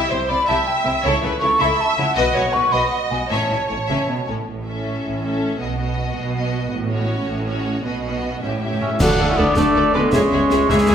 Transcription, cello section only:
0.11 C3
0.29 C3
0.48 C3
0.85 C3
1.04 C#3
1.23 C#3
1.42 C#3
1.61 C#3
1.98 C#3
2.16 B2
2.35 B2
2.54 B2
2.73 B2
3.11 B2
3.30 A2
3.49 A2
3.68 A2
3.89 C#3
4.08 B2
4.27 A2
4.48 A2
5.04 A2
5.60 B2
6.15 B2
6.71 A2
7.26 A2
7.84 B2
8.43 A2
9.01 D2
9.20 D2
9.39 D2
9.57 D2
9.76 D2
9.95 D2
10.14 C#2
10.32 C#2
10.51 C#2
10.70 C#2
10.88 C#2

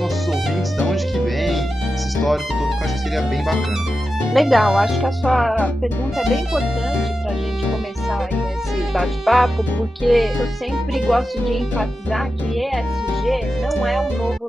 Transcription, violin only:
0.00 C5
0.12 D#5
0.33 G5
0.47 F5
0.68 D#5
0.81 D5
1.02 C5
1.14 B4
1.35 D5
1.49 F5
1.71 G5
2.38 C6
2.50 A#5
2.72 G#5
2.86 G5
3.05 F5
3.19 F#5
3.40 A5
3.53 C6
3.65 E6
3.76 D6
3.88 C6
4.09 A5
4.22 F#5
4.42 F5
6.13 F5
6.27 G5
6.48 E5
6.61 F5
7.30 G4
7.98 A#4
8.19 C5
8.32 A#4
8.68 G#4
8.89 G4
10.03 G#4
10.71 A#4
10.91 C5
11.40 B4
11.60 G4
12.75 A#4
13.42 C5
13.63 D5
14.11 C5
14.32 A4

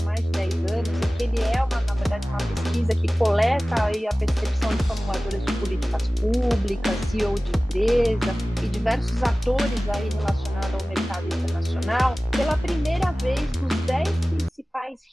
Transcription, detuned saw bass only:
Already playing: E2
1.20 A#1
2.05 C2
2.57 E2
4.11 C2
4.80 G1
5.31 A#1
6.68 F1
7.54 G1
8.05 A#1
9.42 G1
9.94 D2
10.28 C2
10.80 E2
12.17 A#1
13.02 C2
13.54 E2

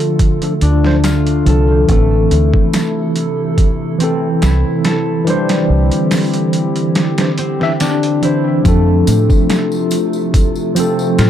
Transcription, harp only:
Already playing: A3 C4 F4 A4
0.62 D4
1.04 F4
1.47 A4
1.89 A3
4.00 C4
4.42 E4
4.84 A4
5.27 G3
7.38 C4
7.81 D4
8.23 E4
8.65 A3
10.76 C4
11.18 F4

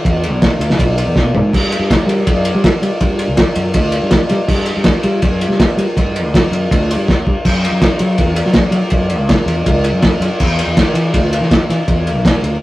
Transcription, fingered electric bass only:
0.05 E2
0.32 B1
0.59 D2
0.80 B1
1.06 E2
1.15 B2
1.35 G#2
1.53 G2
1.79 G2
2.06 G3
2.27 F#2
2.55 G3
2.82 G3
3.00 G2
3.28 D2
3.56 F#2
3.74 D2
4.02 G2
4.31 G3
4.48 G2
4.76 G2
5.04 G3
5.23 F#2
5.48 G3
5.77 G3
5.97 G2
6.24 D2
6.51 F#2
6.71 D2
6.96 G2
7.27 G2
7.46 F#2
7.71 F#2
8.00 F#3
8.18 E2
8.46 F#3
8.71 F#3
8.92 F#2
9.17 C#2
9.46 E2
9.66 C#2
9.92 F#2
10.20 F#2
10.40 E2
10.66 E2
10.94 E3
11.14 D2
11.40 E3
11.69 E3
11.88 E2
12.15 B1
12.42 D2

